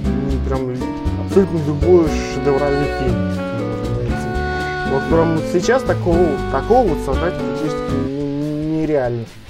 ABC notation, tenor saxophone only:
X:1
M:4/4
L:1/16
Q:1/4=118
K:F#phr
V:1 name="Tenor saxophone"
z16 | [K:Bm] F8 D2 C2 B,3 z | F8 D2 =C2 B,3 z | F6 z2 D2 C2 B,3 z |]